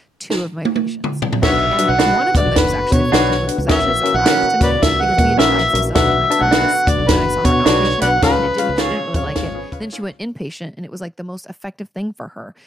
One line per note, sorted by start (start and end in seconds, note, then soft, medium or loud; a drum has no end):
0.30 snare medium
0.65 high tom medium
0.76 high tom medium
1.04 mid tom medium
1.22 floor tom medium
1.33 floor tom medium
1.42 1.70 B1 loud
1.42 2.31 B2 medium
1.42 3.67 D3 medium
1.42 3.67 B3 medium
1.42 1.64 D4 loud
1.42 3.67 F#4 medium
1.42 1.65 F#4 medium
1.42 1.65 B4 medium
1.42 1.50 C#5 medium
1.42 1.91 E5 loud
1.42 1.65 F#5 loud
1.42 kick medium
1.42 snare loud
1.42 crash medium
1.78 1.91 D4 medium
1.78 1.91 F#4 medium
1.78 1.92 B4 medium
1.78 1.92 F#5 loud
1.78 closed hi-hat medium
1.89 2.11 B1 medium
1.89 2.35 F#5 loud
1.98 2.17 D4 medium
1.98 2.21 D4 medium
1.98 2.18 F#4 medium
1.98 2.21 F#4 medium
1.98 2.18 B4 medium
1.98 2.22 B4 medium
1.98 2.21 F#5 medium
1.98 snare loud
1.98 closed hi-hat medium
2.34 2.43 D2 medium
2.34 2.48 D4 medium
2.34 2.48 F#4 medium
2.34 2.48 B4 medium
2.34 2.60 D5 medium
2.34 2.48 F#5 medium
2.34 kick loud
2.34 closed hi-hat medium
2.46 2.54 B1 medium
2.56 2.84 F#1 medium
2.56 2.78 D4 medium
2.56 2.78 F#4 medium
2.56 2.78 B4 medium
2.56 2.94 B4 medium
2.56 2.78 F#5 medium
2.56 kick medium
2.56 snare loud
2.56 closed hi-hat medium
2.90 3.08 B2 medium
2.90 3.04 D4 medium
2.90 3.04 F#4 medium
2.90 3.04 B4 medium
2.90 3.49 C#5 medium
2.90 3.04 F#5 medium
2.90 kick medium
2.90 closed hi-hat medium
3.12 3.48 B1 medium
3.12 3.31 D4 medium
3.12 3.34 D4 loud
3.12 3.34 F#4 medium
3.12 3.31 F#4 medium
3.12 3.34 B4 medium
3.12 3.32 B4 medium
3.12 3.35 F#5 loud
3.12 snare loud
3.12 closed hi-hat medium
3.31 snare soft
3.47 3.61 D4 medium
3.47 3.61 F#4 medium
3.47 3.61 B4 medium
3.47 3.61 F#5 medium
3.47 closed hi-hat medium
3.58 3.70 C#2 medium
3.68 3.97 A#1 loud
3.68 4.57 A#2 medium
3.68 5.94 E3 medium
3.68 5.94 A#3 medium
3.68 3.91 C#4 loud
3.68 3.91 F#4 loud
3.68 8.19 F#4 medium
3.68 3.91 A#4 medium
3.68 3.79 C#5 medium
3.68 3.91 E5 loud
3.68 4.18 E5 loud
3.68 kick loud
3.68 snare loud
3.68 closed hi-hat medium
4.04 4.17 C#4 loud
4.04 4.17 F#4 medium
4.04 4.17 A#4 medium
4.04 4.17 E5 loud
4.04 closed hi-hat medium
4.14 4.23 A#1 loud
4.14 4.62 F#5 loud
4.25 4.48 C#4 medium
4.25 4.45 C#4 medium
4.25 4.45 E4 medium
4.25 4.48 F#4 medium
4.25 4.48 A#4 medium
4.25 4.45 A#4 medium
4.25 4.48 E5 medium
4.25 snare loud
4.25 closed hi-hat loud
4.43 muted fingered electric bass stroke soft
4.60 4.78 C#2 medium
4.60 4.74 C#4 medium
4.60 4.74 F#4 medium
4.60 4.74 A#4 medium
4.60 4.70 B4 medium
4.60 4.74 C#5 medium
4.60 4.85 D5 medium
4.60 kick loud
4.60 closed hi-hat medium
4.82 5.10 C#2 medium
4.82 5.05 C#4 medium
4.82 5.04 F#4 medium
4.82 5.05 A#4 medium
4.82 5.04 E5 medium
4.82 5.03 E5 medium
4.82 kick medium
4.82 snare loud
4.82 closed hi-hat loud
5.01 5.38 F#5 loud
5.17 5.35 A#2 loud
5.17 5.31 C#4 medium
5.17 5.31 F#4 medium
5.17 5.31 A#4 medium
5.17 5.31 E5 medium
5.17 kick medium
5.17 closed hi-hat medium
5.37 5.67 A#1 medium
5.37 5.57 C#4 medium
5.37 5.61 C#4 loud
5.37 5.57 E4 medium
5.37 5.61 F#4 medium
5.37 5.61 A#4 medium
5.37 5.58 A#4 medium
5.37 5.82 E5 loud
5.37 5.61 E5 loud
5.37 snare loud
5.37 closed hi-hat medium
5.58 snare soft
5.73 5.91 A#1 medium
5.73 5.87 C#4 medium
5.73 5.87 F#4 medium
5.73 5.87 A#4 medium
5.73 5.88 E5 medium
5.73 closed hi-hat medium
5.94 6.23 B1 loud
5.94 6.84 B2 medium
5.94 8.20 D3 medium
5.94 8.20 B3 medium
5.94 6.17 D4 loud
5.94 6.17 F#4 loud
5.94 6.17 B4 medium
5.94 6.43 E5 loud
5.94 6.18 F#5 loud
5.94 kick loud
5.94 snare loud
5.94 closed hi-hat medium
6.30 6.44 D4 medium
6.30 6.44 F#4 medium
6.30 6.44 B4 medium
6.30 6.44 A5 loud
6.30 closed hi-hat medium
6.41 6.64 B1 medium
6.41 6.90 F#5 loud
6.51 6.70 D4 medium
6.51 6.74 D4 medium
6.51 6.74 F#4 medium
6.51 6.71 F#4 medium
6.51 6.74 B4 medium
6.51 6.71 B4 loud
6.51 6.74 E5 medium
6.51 snare loud
6.51 closed hi-hat medium
6.87 6.96 D2 medium
6.87 7.01 D4 medium
6.87 7.01 F#4 medium
6.87 7.01 B4 medium
6.87 7.01 D5 medium
6.87 7.10 D5 medium
6.87 kick loud
6.87 closed hi-hat medium
6.98 7.07 B1 medium
7.09 7.36 F#1 medium
7.09 7.31 D4 medium
7.09 7.31 F#4 medium
7.09 7.47 B4 medium
7.09 7.32 B4 medium
7.09 7.32 F#5 medium
7.09 kick medium
7.09 snare loud
7.09 closed hi-hat medium
7.44 7.61 B2 loud
7.44 7.58 D4 medium
7.44 7.58 F#4 medium
7.44 7.58 B4 medium
7.44 8.01 C#5 loud
7.44 7.58 F#5 medium
7.44 kick medium
7.44 closed hi-hat medium
7.65 7.94 B1 loud
7.65 7.84 D4 medium
7.65 7.88 D4 loud
7.65 7.84 F#4 medium
7.65 7.88 F#4 medium
7.65 7.85 B4 medium
7.65 7.89 B4 medium
7.65 7.89 D5 loud
7.65 snare loud
7.65 closed hi-hat medium
7.83 snare soft
8.01 8.18 B1 medium
8.01 8.15 D4 medium
8.01 8.15 F#4 medium
8.01 8.09 B4 medium
8.01 8.15 B4 medium
8.01 8.08 D5 medium
8.01 8.21 F#5 medium
8.01 8.15 F#5 medium
8.01 closed hi-hat medium
8.21 8.50 C#2 loud
8.21 9.11 C#3 medium
8.21 10.47 F3 medium
8.21 10.48 C#4 medium
8.21 8.45 C#4 loud
8.21 8.45 F4 medium
8.21 10.47 G#4 medium
8.21 8.45 G#4 medium
8.21 8.82 B4 loud
8.21 8.45 F5 loud
8.21 kick loud
8.21 snare loud
8.21 closed hi-hat medium
8.58 8.71 C#4 medium
8.58 8.72 F4 medium
8.58 8.72 G#4 medium
8.58 8.72 F5 loud
8.58 closed hi-hat medium
8.69 8.91 C#2 medium
8.78 9.01 C#4 medium
8.78 8.98 F4 medium
8.78 9.01 F4 medium
8.78 9.02 G#4 medium
8.78 8.98 G#4 medium
8.78 8.98 C#5 medium
8.78 9.14 C#5 medium
8.78 9.02 F5 medium
8.78 snare loud
8.78 closed hi-hat medium
9.14 9.23 F2 medium
9.14 9.29 C#4 medium
9.14 9.29 F4 medium
9.14 9.29 G#4 medium
9.14 10.25 C#5 medium
9.14 9.29 F5 medium
9.14 kick loud
9.14 closed hi-hat medium
9.27 9.35 C#2 medium
9.36 9.64 G#1 medium
9.36 9.54 G#3 medium
9.36 9.58 C#4 medium
9.36 9.53 F4 medium
9.36 9.58 F4 medium
9.36 9.58 G#4 medium
9.36 9.58 F5 medium
9.36 kick medium
9.36 snare loud
9.36 closed hi-hat medium
9.54 9.71 B3 medium
9.54 9.71 G#4 medium
9.72 9.89 C#3 medium
9.72 9.85 C#4 medium
9.72 9.86 F4 medium
9.72 9.85 G#4 medium
9.72 9.82 B4 medium
9.72 9.86 F5 medium
9.72 kick loud
9.72 closed hi-hat medium
9.82 9.92 F4 medium
9.82 9.93 C#5 medium
9.92 10.10 B3 medium
9.92 10.15 C#4 loud
9.92 10.11 F4 medium
9.92 10.15 F4 loud
9.92 10.10 G#4 medium
9.92 10.11 G#4 medium
9.92 10.15 G#4 loud
9.92 10.12 C#5 medium
9.92 10.15 F5 loud
9.92 snare loud
9.92 closed hi-hat medium
10.11 10.25 C#2 loud
10.11 10.49 G#3 medium
10.11 10.48 F4 medium
10.11 snare soft
10.28 10.37 A1 medium
10.28 10.41 C#4 medium
10.28 10.42 F4 medium
10.28 10.42 G#4 medium
10.28 10.42 C#5 medium
10.28 closed hi-hat medium
10.40 10.48 B1 medium